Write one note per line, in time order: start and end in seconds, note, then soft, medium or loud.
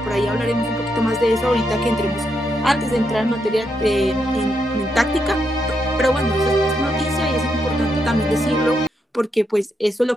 0.00 1.19 A#1 soft
0.00 0.43 C4 medium
0.00 3.65 A#4 soft
0.00 0.44 C5 soft
0.00 3.65 D5 soft
0.00 3.65 F5 soft
0.00 3.65 A#5 soft
0.44 1.24 D4 medium
0.44 1.24 D5 soft
1.23 3.65 D2 medium
1.23 2.04 F4 medium
1.23 2.06 F5 medium
2.05 2.89 D4 medium
2.05 2.88 D5 medium
2.89 3.29 C4 medium
2.89 3.28 C5 medium
3.29 3.70 A#3 medium
3.29 3.69 A#4 medium
3.69 6.08 C2 medium
3.69 4.88 C4 medium
3.69 8.47 C5 medium
3.69 4.90 C5 medium
3.69 8.47 D#5 medium
3.69 8.46 G5 medium
4.91 5.30 D4 medium
4.91 5.31 D5 medium
5.31 6.13 D#4 medium
5.31 6.13 D#5 medium
6.12 8.87 D#2 medium
6.12 6.91 G4 medium
6.12 6.91 G5 medium
6.92 7.72 D#4 medium
6.92 7.72 D#5 medium
7.72 8.10 D4 medium
7.72 8.09 D5 medium
8.11 8.50 D4 medium
8.11 8.50 D5 medium
8.50 8.87 D#4 medium
8.50 8.87 C5 medium
8.50 8.87 D#5 medium
8.50 8.87 G5 medium